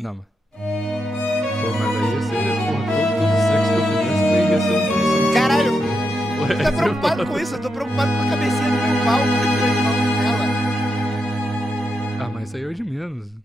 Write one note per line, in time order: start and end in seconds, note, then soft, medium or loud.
0.56 1.34 G#2 soft
0.56 1.11 D#4 soft
0.56 1.11 D#5 medium
0.85 1.71 B3 soft
1.15 1.45 D#5 medium
1.15 1.43 D#6 medium
1.43 2.20 G#2 medium
1.43 1.71 C#5 medium
1.43 1.75 C#6 medium
1.72 2.29 B3 soft
1.72 2.03 B4 medium
1.72 2.02 B5 medium
2.01 2.30 A#4 medium
2.01 2.10 A#5 medium
2.29 3.06 G#2 medium
2.29 2.58 A#3 soft
2.29 2.60 G#4 medium
2.29 2.59 G#5 medium
2.58 3.42 A#3 soft
2.58 2.89 F#4 medium
2.58 2.68 F#5 medium
2.87 3.15 E4 medium
2.87 3.16 E5 medium
3.16 3.91 G#2 medium
3.16 4.02 E4 medium
3.16 4.03 E5 medium
3.43 3.99 A#3 medium
4.00 4.86 G2 medium
4.00 4.91 A#3 medium
4.00 4.59 D#4 medium
4.00 4.62 D#5 medium
4.59 4.89 D#5 medium
4.59 4.92 D#6 medium
4.89 5.85 D#2 medium
4.89 5.82 G3 medium
4.89 5.50 C#5 medium
4.89 5.51 C#6 loud
5.51 5.84 A#4 medium
5.51 5.83 A#5 medium
5.83 7.63 G#2 medium
5.83 6.74 B3 soft
5.83 6.82 G#4 medium
5.83 6.81 G#5 medium
6.82 7.17 C#4 medium
7.16 7.53 B3 soft
7.52 7.87 A#3 soft
7.88 12.11 G#2 medium
7.88 12.10 B3 medium
7.88 12.10 G#4 medium
7.88 12.12 G#5 medium